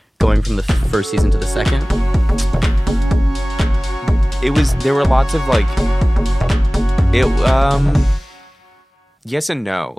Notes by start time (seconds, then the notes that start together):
0.21 F#1, kick, closed hi-hat, ride
0.36 closed hi-hat
0.45 open hi-hat, ride
0.60 closed hi-hat
0.69 E1 F#3 C#4 F#4 C#5, kick, clap, closed hi-hat, ride
0.84 closed hi-hat
0.93 A4, open hi-hat, ride
1.08 closed hi-hat
1.18 F#1, kick, closed hi-hat, ride
1.42 open hi-hat, ride
1.57 F#4
1.66 F#4, kick, clap, closed hi-hat, ride
1.81 closed hi-hat
1.90 F#1, open hi-hat, ride
2.14 kick, closed hi-hat, ride
2.29 F#1, closed hi-hat
2.39 open hi-hat, ride
2.53 E1, closed hi-hat
2.63 F#1 F#3 C#4 F#4 C#5, kick, clap, closed hi-hat, ride
2.78 closed hi-hat
2.87 F#1 C#4, open hi-hat, ride
3.02 closed hi-hat
3.11 F#1, kick, closed hi-hat, ride
3.35 open hi-hat, ride
3.50 open hi-hat
3.59 F#1, kick, clap, closed hi-hat, ride
3.74 closed hi-hat
3.84 open hi-hat, ride
4.08 F#1, kick, closed hi-hat, ride
4.23 closed hi-hat
4.32 open hi-hat, ride
4.47 closed hi-hat
4.56 E1 F#3 C#4 F#4 C#5, kick, clap, closed hi-hat, ride
4.71 closed hi-hat
4.80 open hi-hat, ride
4.95 closed hi-hat
5.05 F#1, kick, closed hi-hat, ride
5.29 open hi-hat, ride
5.53 kick, clap, closed hi-hat, ride
5.68 closed hi-hat
5.77 F#1, open hi-hat, ride
6.01 kick, closed hi-hat, ride
6.16 F#1, closed hi-hat
6.26 open hi-hat, ride
6.41 E1, closed hi-hat
6.50 F#1 F#3 C#4 F#4 C#5, kick, clap, closed hi-hat, ride
6.65 closed hi-hat
6.74 F#1, open hi-hat, ride
6.89 closed hi-hat
6.98 F#2, kick, closed hi-hat, ride
7.13 closed hi-hat
7.22 F#1, open hi-hat, ride
7.37 open hi-hat
7.47 kick, clap, closed hi-hat, ride
7.61 F#1, closed hi-hat
7.71 open hi-hat, ride
7.95 F#1 F#3 C#4 F#4 C#5, kick, crash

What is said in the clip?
going from the first season to the second? it was there were lots of like it um yes and no.